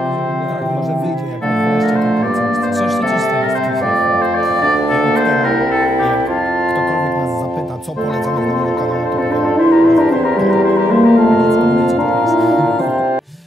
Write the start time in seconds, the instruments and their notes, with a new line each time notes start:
Already playing: bassoon C3, french horn F3, clarinet C4, oboe C5, flute G5
0.60 bassoon C3, french horn E3, clarinet C4, flute G5
1.01 clarinet D4
1.14 clarinet E4
1.41 bassoon D3, french horn F3, clarinet A3, oboe A4, flute F5
1.83 oboe A#4
1.96 oboe C5
2.23 bassoon G2, french horn G3, clarinet A#3, oboe D5, flute F5
2.63 oboe C5
2.76 oboe D5
3.02 bassoon C3, french horn G3, clarinet C4, oboe A4, flute E5
3.42 oboe A#4
3.55 oboe C5
3.81 bassoon F2, french horn A3, clarinet C4, oboe D5, flute F5
4.22 oboe C5
4.35 oboe D5
4.62 bassoon D2, french horn A3, clarinet D4, oboe D5, flute F5
4.89 oboe A4
5.04 french horn A#3
5.16 oboe C5
5.44 bassoon C2, french horn C4, clarinet E4, oboe A#4, flute G5
5.71 oboe A4
5.99 oboe G4
6.28 bassoon F2, french horn C4, oboe F4, clarinet F4, flute A5
7.96 bassoon F2, french horn A3, clarinet A4, oboe C5, flute C6
8.10 clarinet F4, oboe A4, flute A5
8.23 clarinet A4, oboe C5, flute C6
8.37 french horn A#3, clarinet F4, oboe A4, flute A5
8.50 french horn C4, clarinet A4, oboe C5, flute C6
8.64 clarinet F4, oboe A4, flute A5
8.77 french horn D4, clarinet A4, oboe C5, flute C6
8.91 clarinet F4, oboe A4, flute A5
9.04 clarinet A4, oboe C5, flute C6
9.18 french horn C4, clarinet F4, oboe A4, flute A5
9.31 french horn D4, clarinet A4, oboe C5, flute C6
9.44 clarinet F4, oboe A4, flute A5
9.58 bassoon E2, french horn E4, clarinet E4, oboe C5, flute C6
9.71 clarinet G4, oboe A#4, flute A#5
9.85 clarinet E4, oboe C5, flute C6
9.97 french horn D4, clarinet G4, oboe A#4, flute A#5
10.11 french horn C4, clarinet E4, oboe C5, flute C6
10.24 clarinet G4, oboe A#4, flute A#5
10.37 french horn G3, clarinet E4, oboe C5, flute C6
10.51 clarinet G4, oboe A#4, flute A#5
10.64 clarinet E4, oboe C5, flute C6
10.77 clarinet G4, oboe A#4, flute A#5
10.90 french horn A#3, clarinet E4, oboe C5, flute C6
11.04 clarinet G4, oboe A#4, flute A#5
11.17 bassoon F2, french horn A3, clarinet F4, oboe F5, flute A5
11.58 french horn A#3
11.71 french horn C4
11.98 bassoon A#2, french horn D4, clarinet F4, oboe F5, flute A#5
12.25 french horn E4
12.52 french horn D4
12.80 bassoon C3, french horn C4, clarinet F4, oboe C5, flute G5